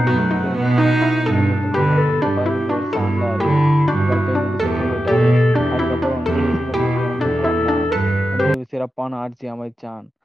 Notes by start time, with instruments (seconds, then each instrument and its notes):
Already playing: woodwind section B2 B3 F#5, clarinet D#4
0.06 cello F#2, viola B3, synth pluck F#4
0.18 viola A3
0.31 synth pluck D#4
0.54 cello B2, viola B3
0.78 synth pluck D#4, viola D#4
1.02 synth pluck E4
1.26 cello G2, clarinet D4, synth pluck A4
1.52 clarinet D4
1.74 cello D3, synth pluck G4, clarinet B4, celesta B5
1.97 clarinet A4
2.22 cello G2, synth pluck D4, clarinet G4
2.46 synth pluck E4, clarinet G4
2.69 synth pluck D4, clarinet F#4
2.93 cello G2, clarinet E4, synth pluck A4
3.18 clarinet F#4
3.40 cello D3, clarinet E4, synth pluck G4
3.88 cello G2, synth pluck D4, clarinet F#4, celesta G6
4.12 synth pluck E4
4.35 synth pluck D4
4.60 cello E2, clarinet G4, synth pluck A4
5.08 cello B2, synth pluck G4, clarinet A4
5.32 clarinet A4
5.55 cello E2, synth pluck D4, clarinet G4
5.79 synth pluck E4
6.02 synth pluck D4
6.25 cello E2, clarinet G4, synth pluck A4
6.74 cello B2, clarinet E4, synth pluck G4
6.97 clarinet G4
7.20 cello E2, synth pluck D4, clarinet A4
7.44 synth pluck E4, celesta E6
7.68 synth pluck D4
7.91 cello G2, synth pluck A4, clarinet B4
8.39 cello D3, synth pluck G4, clarinet C5